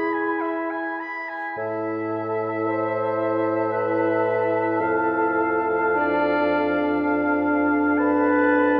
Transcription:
Already playing: french horn E4, clarinet G#4, oboe B5, flute B5
0.13 oboe G#5
0.41 oboe E5
0.71 oboe G#5
1.00 oboe B5
1.29 oboe G#5
1.57 bassoon A2, french horn E4, oboe E5, flute A5
2.14 clarinet A4
2.67 clarinet C5
3.72 clarinet B4
4.81 bassoon F2, clarinet A4, oboe F5
5.96 french horn D4, clarinet D5
7.98 clarinet B4, oboe A5, flute B5

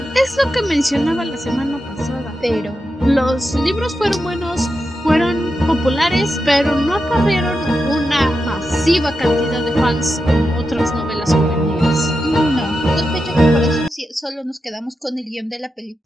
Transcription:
Already playing: cello section D#4, violin section D#6 F6 F#6
0.43 cello section D#2 D#3, double bass section D#2, viola section A#3 D#4, violin section A#4 A#5
0.94 double bass section D#2, cello section D#2 D#3, viola section A#3 D#4, french horn section A#3 A#4, violin section A#4 A#5
1.05 violin section F6
1.45 cello section D#2 D#3, double bass section D#2, viola section A#3 D#4, violin section A#4 A#5
1.98 double bass section D#2, cello section D#2 D#3, viola section A#3 D#4, violin section A#4 A#5
2.49 double bass section D#2, cello section D#2 D#4, viola section A#3 D#4, violin section A#4 A#5
3.00 cello section D#2 D#3, double bass section D#2, french horn section A#3 A#4, viola section A#3 D#4, violin section A#4 A#5 D#6 A#6
3.52 double bass section D#2, cello section D#2 D#3, viola section A#3 D#4, violin section A#4 A#5 D#6, vibraphone D#6
4.04 double bass section D#2, cello section D#2 D#4, viola section A#3 D#4, violin section A#4 A#5 F6
4.56 double bass section D#2, cello section D#2 D#3, viola section A#3 D#4, violin section A#4 A#5
5.07 double bass section D#2, cello section D#2 D#3, viola section A#3 D#4, french horn section A#3 A#4, violin section A#4 A#5 F#6
5.59 double bass section D#2, cello section D#2 D#3, viola section A#3 D#4, violin section A#4 A#5
6.11 double bass section D#2, cello section D#2 D#3, viola section A#3 D#4, violin section A#4 A#5
6.63 double bass section D#2, cello section D#2 D#4, viola section A#3 D#4, violin section A#4 A#5, vibraphone D#5 D6
7.15 double bass section D#2, cello section D#2 D#3, viola section A#3 D#4, french horn section A#3 A#4, violin section A#4 A#5 G#6
7.66 double bass section D#2, cello section D#2 D#3, viola section A#3 D#4, violin section A#4 A#5
8.18 double bass section D#2, cello section D#2 D#4, viola section A#3 D#4, violin section A#4 A#5 F#6
8.71 cello section D#2 D#3, double bass section D#2, viola section A#3 D#4, violin section A#4 A#5
9.22 double bass section D#2, cello section D#2 D#3, french horn section A#3 A#4, viola section A#3 D#4, violin section A#4 A#5
9.74 cello section D#2 D#3, double bass section D#2, viola section A#3 D#4, violin section A#4 A#5
10.26 double bass section D#2, cello section D#2 D#3, viola section A#3 D#4, violin section A#4 A#5
10.77 double bass section D#2, cello section D#2 D#4, viola section A#3 D#4, violin section A#4 A#5, vibraphone F#5 D#6
11.29 double bass section D#2, cello section D#2 D#3, french horn section A#3 A#4, viola section A#3 D#4, violin section A#4 A#5 D#6 E6
11.81 double bass section D#2, cello section D#2 D#3, viola section A#3 D#4, violin section A#4 A#5 F6
12.33 double bass section D#2, cello section D#2 D#4, viola section A#3 D#4, violin section A#4 A#5 F#6
12.84 double bass section D#2, cello section D#2 D#3, viola section A#3 D#4, violin section A#4 A#5
13.35 double bass section D#2, cello section D#2 D#3, french horn section A#3 A#4, viola section A#3 D#4, violin section A#4 A#5 G#6

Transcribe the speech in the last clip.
Es lo que mencionaba la semana pasada. Pero los libros fueron buenos fueron populares, pero no acarrearon una masiva cantidad de fans como otras novelas juveniles. Mm, No, sospecho que por eso solo nos quedamos con el guion de la película.